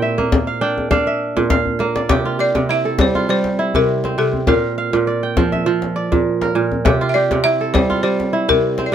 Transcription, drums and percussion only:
0.18 djembe tone
0.32 djembe slap, djembe bass
0.78 djembe tone
0.91 djembe slap, djembe bass
1.37 djembe slap, djembe tone
1.50 djembe slap, djembe bass
1.66 djembe bass
1.79 djembe slap
1.96 djembe slap
2.09 djembe slap, djembe bass
2.55 djembe slap, djembe tone
2.99 djembe slap, djembe bass
3.15 djembe tone
3.44 djembe slap
3.74 djembe tone, djembe bass
4.04 djembe slap
4.33 djembe slap, djembe tone
4.47 djembe slap, djembe bass
4.93 djembe slap
5.37 djembe slap, djembe bass
5.52 djembe tone
5.82 djembe slap
6.12 djembe tone, djembe bass
6.41 djembe slap
6.72 djembe slap, djembe tone
6.86 djembe slap, djembe bass
7.31 djembe slap, djembe tone
7.75 djembe slap, djembe bass
7.91 djembe tone
8.03 djembe slap
8.20 djembe slap
8.50 djembe bass
8.78 djembe slap

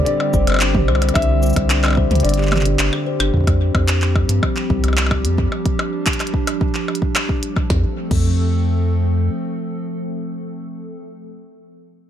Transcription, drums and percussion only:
0.06 closed hi-hat
0.20 percussion blips
0.34 kick, cabasa
0.47 closed hi-hat, percussion blips
0.50 percussion blips
0.52 percussion blips
0.54 percussion blips
0.56 percussion blips
0.59 clap, closed hi-hat, percussion blips
0.75 kick, mid tom
0.88 percussion blips
0.95 percussion blips
1.02 closed hi-hat, percussion blips
1.09 closed hi-hat, percussion blips
1.15 kick, closed hi-hat, percussion blips
1.22 closed hi-hat
1.43 cabasa
1.46 cabasa
1.50 cabasa
1.53 kick, closed hi-hat, cabasa, percussion blips
1.70 clap, closed hi-hat
1.84 clap, percussion blips
1.86 percussion blips
1.88 percussion blips
1.90 percussion blips
1.93 percussion blips
1.95 kick, percussion blips
2.11 closed hi-hat, mid tom
2.15 closed hi-hat
2.20 closed hi-hat
2.25 closed hi-hat
2.29 closed hi-hat
2.34 closed hi-hat
2.38 clap
2.43 clap
2.47 clap
2.52 clap, mid tom, percussion blips
2.56 clap
2.61 clap
2.66 closed hi-hat
2.79 clap, closed hi-hat
2.93 percussion blips
3.20 closed hi-hat, percussion blips
3.34 kick
3.37 kick
3.41 kick
3.44 kick
3.47 kick, closed hi-hat, percussion blips
3.75 kick, percussion blips
3.88 clap, closed hi-hat
4.02 clap
4.16 kick, percussion blips
4.29 closed hi-hat
4.43 kick, percussion blips
4.56 clap
4.70 kick
4.84 closed hi-hat, percussion blips
4.88 percussion blips
4.93 percussion blips
4.97 clap, percussion blips
5.02 percussion blips
5.07 percussion blips
5.11 kick, percussion blips
5.25 closed hi-hat
5.38 kick
5.52 percussion blips
5.66 kick, closed hi-hat
5.79 percussion blips
6.06 kick, clap, closed hi-hat
6.13 closed hi-hat
6.20 clap, closed hi-hat, percussion blips
6.27 closed hi-hat
6.34 kick
6.47 closed hi-hat, percussion blips
6.61 kick
6.75 clap
6.88 percussion blips
6.95 closed hi-hat
7.02 kick
7.16 clap, percussion blips
7.29 kick
7.43 closed hi-hat
7.56 kick, percussion blips
7.70 kick, snare
8.11 kick, crash

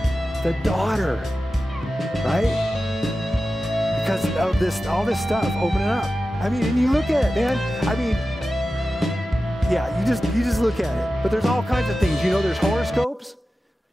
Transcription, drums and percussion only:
0.04 kick, closed hi-hat
0.34 closed hi-hat
0.64 kick, snare, closed hi-hat
0.95 closed hi-hat
1.24 closed hi-hat
1.54 kick, closed hi-hat
1.83 high tom
1.99 snare
2.14 snare
2.29 snare
2.44 kick, crash
3.03 snare, closed hi-hat
3.34 kick
3.63 closed hi-hat
4.24 snare, closed hi-hat
4.53 kick
4.83 closed hi-hat
5.43 snare, closed hi-hat
5.73 kick
6.03 closed hi-hat
6.62 snare, closed hi-hat
6.93 kick
7.22 kick, closed hi-hat
7.82 snare, closed hi-hat
8.12 kick
8.43 closed hi-hat
9.02 snare, closed hi-hat
9.32 kick
9.62 kick, closed hi-hat
10.23 snare, closed hi-hat
10.52 kick
10.69 snare
10.84 closed hi-hat
11.44 snare, closed hi-hat
11.72 kick
11.89 snare
12.01 kick, crash, shaker
12.32 shaker
12.62 snare, ride bell, shaker

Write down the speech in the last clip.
The daughter, right? Because of this, all this stuff opening up. I mean, and you look at it, man. I mean, yeah, you just you just look at it. But there's all kinds of things. You know, there's horoscopes.